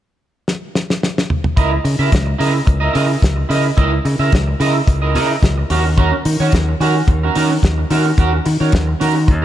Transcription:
0.48 snare medium
0.75 snare medium
0.90 snare medium
1.03 snare medium
1.18 snare medium
1.30 mid tom medium
1.44 mid tom medium
1.57 1.78 C#2 medium
1.57 1.73 E4 medium
1.57 1.71 A#4 medium
1.57 1.70 D#5 medium
1.57 kick loud
1.57 closed hi-hat medium
1.71 muted clean electric guitar stroke soft
1.84 1.95 C#3 medium
1.84 muted clean electric guitar stroke soft
1.84 open hi-hat medium
1.99 2.09 C#3 medium
1.99 2.10 E4 medium
1.99 2.11 A#4 medium
1.99 2.11 E5 medium
2.11 2.33 C#2 medium
2.11 muted clean electric guitar stroke soft
2.11 kick medium
2.11 snare medium
2.11 closed hi-hat medium
2.26 muted clean electric guitar stroke soft
2.38 2.60 C#3 medium
2.38 2.56 E4 medium
2.38 2.53 A#4 medium
2.38 2.52 D#5 medium
2.38 open hi-hat medium
2.53 muted clean electric guitar stroke medium
2.66 2.88 C#2 medium
2.66 muted clean electric guitar stroke soft
2.66 kick loud
2.66 closed hi-hat medium
2.80 2.92 E4 soft
2.80 2.92 A#4 medium
2.80 2.93 D#5 medium
2.93 3.15 C#3 loud
2.93 3.11 E4 medium
2.93 3.08 A#4 medium
2.93 3.06 D#5 medium
2.93 open hi-hat medium
3.07 muted clean electric guitar stroke soft
3.22 3.43 C#2 medium
3.22 kick medium
3.22 snare medium
3.22 closed hi-hat medium
3.36 muted clean electric guitar stroke soft
3.49 3.70 C#3 loud
3.49 3.66 E4 medium
3.49 3.64 A#4 medium
3.49 3.63 D#5 medium
3.49 open hi-hat medium
3.65 muted clean electric guitar stroke soft
3.77 3.98 C#2 medium
3.77 3.94 E4 medium
3.77 3.92 A#4 medium
3.77 3.91 D#5 medium
3.77 kick loud
3.77 closed hi-hat medium
3.92 muted clean electric guitar stroke soft
4.05 4.16 C#3 medium
4.05 muted clean electric guitar stroke soft
4.05 open hi-hat medium
4.19 4.29 C#3 medium
4.19 4.32 E4 soft
4.19 4.32 A#4 medium
4.19 4.31 E5 medium
4.32 4.53 C#2 medium
4.32 muted clean electric guitar stroke soft
4.32 kick medium
4.32 snare medium
4.32 closed hi-hat medium
4.47 muted clean electric guitar stroke soft
4.60 4.80 C#3 loud
4.60 4.77 E4 medium
4.60 4.74 A#4 medium
4.60 4.73 D#5 medium
4.60 open hi-hat medium
4.74 muted clean electric guitar stroke soft
4.87 5.16 C#2 loud
4.87 muted clean electric guitar stroke soft
4.87 kick loud
4.87 closed hi-hat medium
5.02 5.14 E4 soft
5.02 5.14 A#4 soft
5.02 5.14 D#5 medium
5.15 5.35 C#3 medium
5.15 5.32 E4 medium
5.15 5.30 A#4 medium
5.15 5.28 D#5 medium
5.15 open hi-hat medium
5.30 muted clean electric guitar stroke soft
5.42 5.63 C#2 loud
5.42 kick medium
5.42 snare medium
5.42 closed hi-hat medium
5.58 muted clean electric guitar stroke soft
5.70 6.11 D#2 loud
5.70 5.87 C#4 medium
5.70 5.85 F#4 medium
5.70 5.84 A#4 medium
5.70 open hi-hat medium
5.85 muted clean electric guitar stroke soft
5.97 6.14 C#4 medium
5.97 6.12 F#4 medium
5.97 6.11 A#4 medium
5.97 kick loud
5.97 closed hi-hat medium
6.12 muted clean electric guitar stroke soft
6.25 6.36 D#3 medium
6.25 muted clean electric guitar stroke soft
6.25 open hi-hat medium
6.40 6.50 D#3 medium
6.40 6.53 C#4 soft
6.40 6.52 F#4 medium
6.40 6.52 C#5 medium
6.52 6.73 D#2 loud
6.52 muted clean electric guitar stroke soft
6.52 kick medium
6.52 snare medium
6.52 closed hi-hat medium
6.69 muted clean electric guitar stroke soft
6.80 7.01 D#3 loud
6.80 6.97 C#4 medium
6.80 6.96 F#4 medium
6.80 6.94 A#4 medium
6.80 open hi-hat medium
6.95 muted clean electric guitar stroke soft
7.08 7.28 D#2 loud
7.08 muted clean electric guitar stroke soft
7.08 kick loud
7.08 closed hi-hat medium
7.23 7.34 C#4 soft
7.23 7.35 F#4 soft
7.23 7.35 A#4 soft
7.35 7.56 D#3 medium
7.35 7.52 C#4 medium
7.35 7.51 F#4 medium
7.35 7.49 A#4 medium
7.35 open hi-hat medium
7.51 muted clean electric guitar stroke soft
7.63 7.83 D#2 medium
7.63 kick medium
7.63 snare medium
7.63 closed hi-hat medium
7.78 muted clean electric guitar stroke soft
7.90 8.11 D#3 medium
7.90 8.07 C#4 medium
7.90 8.06 F#4 medium
7.90 8.05 A#4 medium
7.90 open hi-hat medium
8.06 muted clean electric guitar stroke medium
8.18 8.38 D#2 medium
8.18 8.35 C#4 medium
8.18 8.33 F#4 medium
8.18 8.32 A#4 medium
8.18 kick loud
8.18 closed hi-hat medium
8.33 muted clean electric guitar stroke soft
8.45 8.57 D#3 medium
8.45 muted clean electric guitar stroke soft
8.45 open hi-hat medium
8.60 8.70 D#3 medium
8.60 8.71 C#4 soft
8.60 8.72 F#4 soft
8.60 8.72 C#5 medium
8.72 8.93 D#2 loud
8.72 muted clean electric guitar stroke soft
8.72 kick medium
8.72 snare loud
8.72 closed hi-hat medium
8.87 muted clean electric guitar stroke soft
9.00 9.30 D#3 medium
9.00 9.17 C#4 medium
9.00 9.15 F#4 medium
9.00 9.14 A#4 medium
9.00 open hi-hat medium
9.15 muted clean electric guitar stroke soft
9.27 9.44 D#2 loud
9.27 muted clean electric guitar stroke soft
9.27 kick loud
9.27 closed hi-hat medium

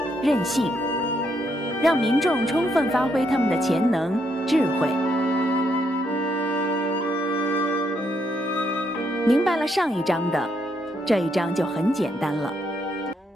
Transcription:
0.00 0.30 D2 medium
0.00 0.25 D4 medium
0.00 0.27 A5 loud
0.04 0.27 F#3 medium
0.04 0.29 C5 medium
0.26 3.14 G2 medium
0.26 0.52 A#2 medium
0.26 0.52 D4 medium
0.26 0.53 G4 medium
0.26 1.25 A#5 loud
0.50 0.76 D3 medium
0.50 0.77 A#3 medium
0.50 0.77 A#4 medium
0.74 1.00 A#2 medium
0.74 1.02 D4 medium
0.74 1.02 G4 medium
0.99 1.22 D3 medium
0.99 1.24 A#3 medium
0.99 1.21 A#4 medium
1.22 1.47 A#2 medium
1.22 1.50 D4 medium
1.22 1.49 G4 medium
1.22 2.90 G5 loud
1.45 1.71 D3 medium
1.45 1.74 A#3 medium
1.45 1.73 A#4 medium
1.70 1.95 A#2 medium
1.70 1.98 D4 medium
1.70 1.97 G4 medium
1.94 2.18 D3 medium
1.94 2.20 A#3 medium
1.94 2.19 A#4 medium
2.19 2.43 A#2 medium
2.19 2.45 D4 medium
2.19 2.44 G4 medium
2.42 2.67 D3 medium
2.42 2.69 A#3 medium
2.42 2.66 A#4 medium
2.64 2.91 A#2 medium
2.64 2.92 D4 medium
2.64 2.91 G4 medium
2.88 3.14 D3 medium
2.88 3.15 A#3 medium
2.88 3.13 A#4 medium
2.88 3.17 D#5 loud
3.13 5.88 A2 medium
3.13 3.93 F#3 medium
3.13 3.95 C4 medium
3.13 3.91 A4 medium
3.13 3.84 F#5 loud
4.08 6.01 F#3 loud
4.08 6.06 C4 medium
4.08 6.00 A4 medium
4.08 5.06 A5 loud
5.05 6.04 B5 loud
6.03 7.99 A#2 medium
6.03 6.99 G3 medium
6.03 7.00 D4 medium
6.03 6.98 G4 medium
6.03 7.02 A#5 loud
7.00 7.95 G3 medium
7.00 7.95 D4 medium
7.00 7.95 G4 medium
7.00 7.93 D6 loud
7.94 8.96 C3 medium
7.94 8.93 G3 medium
7.94 8.97 D#4 medium
7.94 8.93 G4 medium
7.94 8.96 D#6 loud
8.94 9.65 A#2 medium
8.94 9.65 A#3 medium
8.94 9.66 D4 medium
8.94 9.65 G4 medium
8.94 9.94 G5 loud
9.92 10.96 C3 medium
9.92 10.95 G#3 medium
9.92 10.97 D#4 medium
9.92 10.91 G#4 medium
9.92 10.65 A#5 loud
10.93 12.01 D3 medium
10.93 12.02 F#3 medium
10.93 12.00 D4 medium
10.93 12.03 A4 medium
10.93 12.01 A5 medium
11.99 13.13 G2 medium
11.99 12.97 G3 medium
11.99 13.13 D4 medium
11.99 13.13 A#4 medium
11.99 13.13 G5 loud
13.07 13.13 C4 medium

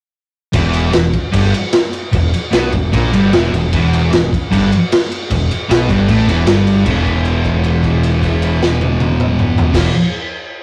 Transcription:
0.53 0.91 E1 loud
0.53 0.90 E2 loud
0.53 0.93 E3 loud
0.53 kick loud
0.53 crash medium
0.73 crash medium
0.91 1.12 E1 medium
0.91 1.08 E2 medium
0.91 snare loud
0.91 crash medium
1.13 kick medium
1.13 crash medium
1.32 1.52 G1 medium
1.32 1.52 G2 medium
1.32 1.53 G3 loud
1.32 kick medium
1.32 crash medium
1.54 crash medium
1.73 snare loud
1.73 crash medium
1.93 crash medium
2.13 2.31 E1 medium
2.13 2.29 E2 medium
2.13 kick loud
2.13 crash medium
2.33 crash medium
2.52 2.71 B1 loud
2.52 2.72 B2 loud
2.52 2.73 B3 loud
2.52 snare loud
2.52 crash medium
2.72 2.92 E1 medium
2.72 2.88 E2 medium
2.72 kick medium
2.72 crash medium
2.92 3.12 A#1 loud
2.92 3.12 A#2 medium
2.92 3.12 A#3 loud
2.92 kick medium
2.92 crash medium
3.12 3.31 G1 loud
3.12 3.32 G2 medium
3.12 3.33 G3 loud
3.12 crash medium
3.32 3.51 E1 medium
3.32 3.52 E2 medium
3.32 3.53 E3 loud
3.32 snare loud
3.32 crash medium
3.52 3.71 E1 medium
3.52 3.68 E2 medium
3.52 crash medium
3.72 4.09 E1 loud
3.72 4.10 E2 loud
3.72 4.12 E3 loud
3.72 kick loud
3.72 crash medium
3.93 crash medium
4.11 4.31 E1 medium
4.11 4.27 E2 medium
4.11 snare medium
4.11 crash medium
4.33 kick medium
4.33 crash medium
4.51 4.70 G1 medium
4.51 4.70 G2 medium
4.51 4.71 G3 loud
4.51 kick medium
4.51 crash medium
4.72 crash medium
4.92 snare loud
4.92 crash medium
5.12 crash medium
5.30 5.49 E1 medium
5.30 5.46 E2 medium
5.30 kick loud
5.30 crash medium
5.51 crash medium
5.69 5.88 B1 loud
5.69 5.88 B2 medium
5.69 5.89 B3 medium
5.69 snare loud
5.69 crash medium
5.88 6.07 G1 loud
5.88 6.08 G2 medium
5.88 6.08 G3 loud
5.88 kick medium
5.88 crash medium
6.07 6.27 A1 medium
6.07 6.27 A2 medium
6.07 6.28 A3 loud
6.07 kick medium
6.07 crash medium
6.27 6.46 E1 loud
6.27 6.46 E2 medium
6.27 6.47 E3 medium
6.27 crash medium
6.47 6.84 G1 medium
6.47 6.85 G2 loud
6.47 6.86 G3 loud
6.47 snare loud
6.47 crash medium
6.67 crash medium
6.85 9.64 E1 loud
6.85 9.71 E2 medium
6.85 9.73 B2 loud
6.85 9.75 E3 loud
6.85 kick loud
6.85 crash medium
7.06 kick medium
7.06 crash soft
7.25 crash soft
7.44 kick medium
7.44 crash soft
7.64 crash soft
7.83 kick medium
7.83 crash soft
8.03 crash medium
8.22 kick medium
8.22 crash medium
8.42 crash medium
8.63 snare medium
8.81 high tom loud
9.00 high tom loud
9.20 mid tom loud
9.39 mid tom loud
9.58 floor tom loud
9.71 9.89 E1 loud
9.71 9.89 E2 loud
9.71 9.91 B2 loud
9.71 kick loud
9.71 snare loud
9.71 crash loud
9.76 9.92 E3 loud

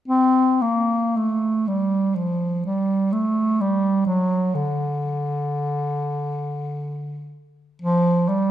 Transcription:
0.08 0.63 C4 medium
0.62 1.18 A#3 soft
1.17 1.69 A3 soft
1.67 2.17 G3 soft
2.16 2.64 F3 soft
2.65 3.14 G3 soft
3.12 3.62 A3 soft
3.61 4.06 G3 soft
4.06 4.56 F#3 medium
4.55 7.35 D3 soft
7.82 8.30 F3 medium
8.28 8.51 G3 soft

